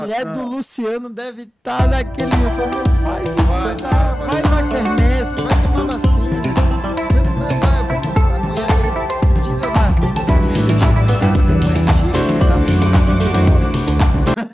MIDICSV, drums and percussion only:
0, 0, Header, 1, 2, 480
1, 0, Start_track
1, 0, Key_signature, 1, "minor"
1, 0, Tempo, 530973
1, 1621, Time_signature, 4, 2, 24, 8
1, 12964, End_track
2, 0, Start_track
2, 0, Title_t, "Drums"
2, 1620, Note_on_c, 9, 42, 50
2, 1622, Note_on_c, 9, 36, 105
2, 1711, Note_off_c, 9, 42, 0
2, 1712, Note_off_c, 9, 36, 0
2, 1986, Note_on_c, 9, 42, 59
2, 2077, Note_off_c, 9, 42, 0
2, 2098, Note_on_c, 9, 39, 105
2, 2100, Note_on_c, 9, 42, 48
2, 2102, Note_on_c, 9, 36, 100
2, 2188, Note_off_c, 9, 39, 0
2, 2191, Note_off_c, 9, 42, 0
2, 2192, Note_off_c, 9, 36, 0
2, 2464, Note_on_c, 9, 42, 62
2, 2554, Note_off_c, 9, 42, 0
2, 2579, Note_on_c, 9, 42, 48
2, 2582, Note_on_c, 9, 36, 104
2, 2670, Note_off_c, 9, 42, 0
2, 2672, Note_off_c, 9, 36, 0
2, 2945, Note_on_c, 9, 42, 60
2, 3036, Note_off_c, 9, 42, 0
2, 3058, Note_on_c, 9, 39, 108
2, 3061, Note_on_c, 9, 36, 102
2, 3061, Note_on_c, 9, 42, 47
2, 3149, Note_off_c, 9, 39, 0
2, 3151, Note_off_c, 9, 42, 0
2, 3152, Note_off_c, 9, 36, 0
2, 3424, Note_on_c, 9, 42, 63
2, 3514, Note_off_c, 9, 42, 0
2, 3541, Note_on_c, 9, 42, 49
2, 3542, Note_on_c, 9, 36, 112
2, 3631, Note_off_c, 9, 42, 0
2, 3632, Note_off_c, 9, 36, 0
2, 3907, Note_on_c, 9, 42, 60
2, 3997, Note_off_c, 9, 42, 0
2, 4019, Note_on_c, 9, 39, 109
2, 4022, Note_on_c, 9, 36, 111
2, 4022, Note_on_c, 9, 42, 47
2, 4110, Note_off_c, 9, 39, 0
2, 4112, Note_off_c, 9, 36, 0
2, 4112, Note_off_c, 9, 42, 0
2, 4387, Note_on_c, 9, 42, 60
2, 4478, Note_off_c, 9, 42, 0
2, 4500, Note_on_c, 9, 42, 46
2, 4502, Note_on_c, 9, 36, 107
2, 4591, Note_off_c, 9, 42, 0
2, 4593, Note_off_c, 9, 36, 0
2, 4867, Note_on_c, 9, 42, 61
2, 4957, Note_off_c, 9, 42, 0
2, 4977, Note_on_c, 9, 39, 112
2, 4980, Note_on_c, 9, 42, 47
2, 4981, Note_on_c, 9, 36, 114
2, 5068, Note_off_c, 9, 39, 0
2, 5070, Note_off_c, 9, 42, 0
2, 5072, Note_off_c, 9, 36, 0
2, 5107, Note_on_c, 9, 36, 54
2, 5197, Note_off_c, 9, 36, 0
2, 5344, Note_on_c, 9, 42, 61
2, 5434, Note_off_c, 9, 42, 0
2, 5461, Note_on_c, 9, 42, 47
2, 5462, Note_on_c, 9, 36, 113
2, 5551, Note_off_c, 9, 42, 0
2, 5552, Note_off_c, 9, 36, 0
2, 5710, Note_on_c, 9, 63, 94
2, 5801, Note_off_c, 9, 63, 0
2, 5824, Note_on_c, 9, 42, 58
2, 5914, Note_off_c, 9, 42, 0
2, 5936, Note_on_c, 9, 39, 106
2, 5939, Note_on_c, 9, 42, 47
2, 5940, Note_on_c, 9, 36, 113
2, 6027, Note_off_c, 9, 39, 0
2, 6029, Note_off_c, 9, 42, 0
2, 6030, Note_off_c, 9, 36, 0
2, 6066, Note_on_c, 9, 63, 59
2, 6157, Note_off_c, 9, 63, 0
2, 6305, Note_on_c, 9, 42, 59
2, 6395, Note_off_c, 9, 42, 0
2, 6417, Note_on_c, 9, 42, 46
2, 6420, Note_on_c, 9, 36, 114
2, 6508, Note_off_c, 9, 42, 0
2, 6510, Note_off_c, 9, 36, 0
2, 6551, Note_on_c, 9, 63, 92
2, 6642, Note_off_c, 9, 63, 0
2, 6661, Note_on_c, 9, 64, 73
2, 6752, Note_off_c, 9, 64, 0
2, 6783, Note_on_c, 9, 42, 58
2, 6873, Note_off_c, 9, 42, 0
2, 6895, Note_on_c, 9, 39, 111
2, 6897, Note_on_c, 9, 42, 45
2, 6899, Note_on_c, 9, 36, 110
2, 6905, Note_on_c, 9, 63, 64
2, 6985, Note_off_c, 9, 39, 0
2, 6987, Note_off_c, 9, 42, 0
2, 6989, Note_off_c, 9, 36, 0
2, 6996, Note_off_c, 9, 63, 0
2, 7145, Note_on_c, 9, 64, 68
2, 7236, Note_off_c, 9, 64, 0
2, 7263, Note_on_c, 9, 42, 60
2, 7271, Note_on_c, 9, 63, 86
2, 7353, Note_off_c, 9, 42, 0
2, 7362, Note_off_c, 9, 63, 0
2, 7379, Note_on_c, 9, 36, 118
2, 7382, Note_on_c, 9, 42, 47
2, 7469, Note_off_c, 9, 36, 0
2, 7472, Note_off_c, 9, 42, 0
2, 7623, Note_on_c, 9, 63, 91
2, 7714, Note_off_c, 9, 63, 0
2, 7745, Note_on_c, 9, 42, 58
2, 7836, Note_off_c, 9, 42, 0
2, 7857, Note_on_c, 9, 39, 109
2, 7860, Note_on_c, 9, 36, 112
2, 7860, Note_on_c, 9, 42, 46
2, 7948, Note_off_c, 9, 39, 0
2, 7950, Note_off_c, 9, 36, 0
2, 7950, Note_off_c, 9, 42, 0
2, 7989, Note_on_c, 9, 63, 61
2, 8079, Note_off_c, 9, 63, 0
2, 8226, Note_on_c, 9, 42, 59
2, 8317, Note_off_c, 9, 42, 0
2, 8339, Note_on_c, 9, 36, 113
2, 8340, Note_on_c, 9, 42, 46
2, 8430, Note_off_c, 9, 36, 0
2, 8431, Note_off_c, 9, 42, 0
2, 8459, Note_on_c, 9, 63, 86
2, 8549, Note_off_c, 9, 63, 0
2, 8587, Note_on_c, 9, 64, 66
2, 8677, Note_off_c, 9, 64, 0
2, 8706, Note_on_c, 9, 42, 59
2, 8797, Note_off_c, 9, 42, 0
2, 8817, Note_on_c, 9, 39, 106
2, 8820, Note_on_c, 9, 36, 113
2, 8820, Note_on_c, 9, 42, 44
2, 8824, Note_on_c, 9, 63, 65
2, 8908, Note_off_c, 9, 39, 0
2, 8910, Note_off_c, 9, 42, 0
2, 8911, Note_off_c, 9, 36, 0
2, 8914, Note_off_c, 9, 63, 0
2, 8946, Note_on_c, 9, 36, 58
2, 9036, Note_off_c, 9, 36, 0
2, 9065, Note_on_c, 9, 64, 75
2, 9155, Note_off_c, 9, 64, 0
2, 9186, Note_on_c, 9, 42, 59
2, 9186, Note_on_c, 9, 63, 88
2, 9277, Note_off_c, 9, 42, 0
2, 9277, Note_off_c, 9, 63, 0
2, 9300, Note_on_c, 9, 36, 111
2, 9301, Note_on_c, 9, 42, 53
2, 9303, Note_on_c, 9, 82, 53
2, 9390, Note_off_c, 9, 36, 0
2, 9392, Note_off_c, 9, 42, 0
2, 9393, Note_off_c, 9, 82, 0
2, 9427, Note_on_c, 9, 82, 32
2, 9429, Note_on_c, 9, 60, 53
2, 9517, Note_off_c, 9, 82, 0
2, 9519, Note_off_c, 9, 60, 0
2, 9539, Note_on_c, 9, 46, 98
2, 9541, Note_on_c, 9, 63, 86
2, 9629, Note_off_c, 9, 46, 0
2, 9631, Note_off_c, 9, 63, 0
2, 9665, Note_on_c, 9, 42, 65
2, 9666, Note_on_c, 9, 82, 64
2, 9755, Note_off_c, 9, 42, 0
2, 9756, Note_off_c, 9, 82, 0
2, 9779, Note_on_c, 9, 39, 118
2, 9780, Note_on_c, 9, 36, 107
2, 9781, Note_on_c, 9, 42, 51
2, 9782, Note_on_c, 9, 82, 52
2, 9788, Note_on_c, 9, 60, 80
2, 9869, Note_off_c, 9, 39, 0
2, 9871, Note_off_c, 9, 36, 0
2, 9871, Note_off_c, 9, 42, 0
2, 9873, Note_off_c, 9, 82, 0
2, 9878, Note_off_c, 9, 60, 0
2, 9906, Note_on_c, 9, 63, 68
2, 9909, Note_on_c, 9, 82, 32
2, 9997, Note_off_c, 9, 63, 0
2, 9999, Note_off_c, 9, 82, 0
2, 10019, Note_on_c, 9, 46, 87
2, 10020, Note_on_c, 9, 60, 52
2, 10110, Note_off_c, 9, 46, 0
2, 10110, Note_off_c, 9, 60, 0
2, 10145, Note_on_c, 9, 42, 68
2, 10146, Note_on_c, 9, 82, 67
2, 10235, Note_off_c, 9, 42, 0
2, 10237, Note_off_c, 9, 82, 0
2, 10260, Note_on_c, 9, 42, 52
2, 10261, Note_on_c, 9, 36, 111
2, 10262, Note_on_c, 9, 82, 53
2, 10351, Note_off_c, 9, 42, 0
2, 10352, Note_off_c, 9, 36, 0
2, 10352, Note_off_c, 9, 82, 0
2, 10379, Note_on_c, 9, 63, 91
2, 10389, Note_on_c, 9, 82, 32
2, 10390, Note_on_c, 9, 60, 71
2, 10470, Note_off_c, 9, 63, 0
2, 10479, Note_off_c, 9, 82, 0
2, 10480, Note_off_c, 9, 60, 0
2, 10502, Note_on_c, 9, 46, 100
2, 10505, Note_on_c, 9, 64, 73
2, 10592, Note_off_c, 9, 46, 0
2, 10596, Note_off_c, 9, 64, 0
2, 10626, Note_on_c, 9, 42, 66
2, 10628, Note_on_c, 9, 82, 63
2, 10630, Note_on_c, 9, 60, 47
2, 10717, Note_off_c, 9, 42, 0
2, 10718, Note_off_c, 9, 82, 0
2, 10721, Note_off_c, 9, 60, 0
2, 10739, Note_on_c, 9, 39, 115
2, 10741, Note_on_c, 9, 42, 50
2, 10742, Note_on_c, 9, 36, 110
2, 10743, Note_on_c, 9, 82, 52
2, 10750, Note_on_c, 9, 63, 59
2, 10830, Note_off_c, 9, 39, 0
2, 10832, Note_off_c, 9, 42, 0
2, 10833, Note_off_c, 9, 36, 0
2, 10833, Note_off_c, 9, 82, 0
2, 10840, Note_off_c, 9, 63, 0
2, 10867, Note_on_c, 9, 82, 32
2, 10957, Note_off_c, 9, 82, 0
2, 10980, Note_on_c, 9, 46, 91
2, 10981, Note_on_c, 9, 60, 84
2, 10984, Note_on_c, 9, 64, 71
2, 11071, Note_off_c, 9, 46, 0
2, 11071, Note_off_c, 9, 60, 0
2, 11075, Note_off_c, 9, 64, 0
2, 11108, Note_on_c, 9, 42, 65
2, 11109, Note_on_c, 9, 82, 65
2, 11115, Note_on_c, 9, 63, 91
2, 11198, Note_off_c, 9, 42, 0
2, 11199, Note_off_c, 9, 82, 0
2, 11205, Note_off_c, 9, 63, 0
2, 11221, Note_on_c, 9, 36, 115
2, 11223, Note_on_c, 9, 42, 51
2, 11224, Note_on_c, 9, 82, 54
2, 11233, Note_on_c, 9, 60, 49
2, 11312, Note_off_c, 9, 36, 0
2, 11313, Note_off_c, 9, 42, 0
2, 11314, Note_off_c, 9, 82, 0
2, 11324, Note_off_c, 9, 60, 0
2, 11350, Note_on_c, 9, 82, 30
2, 11441, Note_off_c, 9, 82, 0
2, 11461, Note_on_c, 9, 46, 103
2, 11467, Note_on_c, 9, 63, 88
2, 11552, Note_off_c, 9, 46, 0
2, 11557, Note_off_c, 9, 63, 0
2, 11587, Note_on_c, 9, 42, 65
2, 11588, Note_on_c, 9, 82, 60
2, 11590, Note_on_c, 9, 60, 75
2, 11677, Note_off_c, 9, 42, 0
2, 11678, Note_off_c, 9, 82, 0
2, 11681, Note_off_c, 9, 60, 0
2, 11699, Note_on_c, 9, 39, 118
2, 11701, Note_on_c, 9, 36, 111
2, 11701, Note_on_c, 9, 42, 50
2, 11703, Note_on_c, 9, 82, 51
2, 11790, Note_off_c, 9, 39, 0
2, 11791, Note_off_c, 9, 36, 0
2, 11792, Note_off_c, 9, 42, 0
2, 11793, Note_off_c, 9, 82, 0
2, 11828, Note_on_c, 9, 82, 31
2, 11831, Note_on_c, 9, 63, 69
2, 11834, Note_on_c, 9, 60, 49
2, 11919, Note_off_c, 9, 82, 0
2, 11921, Note_off_c, 9, 63, 0
2, 11925, Note_off_c, 9, 60, 0
2, 11939, Note_on_c, 9, 46, 90
2, 12030, Note_off_c, 9, 46, 0
2, 12064, Note_on_c, 9, 42, 65
2, 12065, Note_on_c, 9, 82, 63
2, 12154, Note_off_c, 9, 42, 0
2, 12156, Note_off_c, 9, 82, 0
2, 12180, Note_on_c, 9, 42, 50
2, 12181, Note_on_c, 9, 36, 118
2, 12182, Note_on_c, 9, 82, 52
2, 12187, Note_on_c, 9, 60, 77
2, 12271, Note_off_c, 9, 36, 0
2, 12271, Note_off_c, 9, 42, 0
2, 12272, Note_off_c, 9, 82, 0
2, 12278, Note_off_c, 9, 60, 0
2, 12305, Note_on_c, 9, 63, 87
2, 12307, Note_on_c, 9, 82, 31
2, 12395, Note_off_c, 9, 63, 0
2, 12398, Note_off_c, 9, 82, 0
2, 12420, Note_on_c, 9, 46, 105
2, 12422, Note_on_c, 9, 64, 83
2, 12425, Note_on_c, 9, 60, 55
2, 12511, Note_off_c, 9, 46, 0
2, 12513, Note_off_c, 9, 64, 0
2, 12516, Note_off_c, 9, 60, 0
2, 12547, Note_on_c, 9, 42, 64
2, 12548, Note_on_c, 9, 82, 61
2, 12637, Note_off_c, 9, 42, 0
2, 12638, Note_off_c, 9, 82, 0
2, 12659, Note_on_c, 9, 39, 112
2, 12660, Note_on_c, 9, 36, 116
2, 12661, Note_on_c, 9, 42, 48
2, 12662, Note_on_c, 9, 82, 50
2, 12664, Note_on_c, 9, 63, 60
2, 12749, Note_off_c, 9, 39, 0
2, 12750, Note_off_c, 9, 36, 0
2, 12751, Note_off_c, 9, 42, 0
2, 12753, Note_off_c, 9, 82, 0
2, 12754, Note_off_c, 9, 63, 0
2, 12785, Note_on_c, 9, 36, 58
2, 12786, Note_on_c, 9, 82, 31
2, 12795, Note_on_c, 9, 60, 71
2, 12875, Note_off_c, 9, 36, 0
2, 12877, Note_off_c, 9, 82, 0
2, 12885, Note_off_c, 9, 60, 0
2, 12899, Note_on_c, 9, 46, 96
2, 12906, Note_on_c, 9, 64, 74
2, 12964, Note_off_c, 9, 46, 0
2, 12964, Note_off_c, 9, 64, 0
2, 12964, End_track
0, 0, End_of_file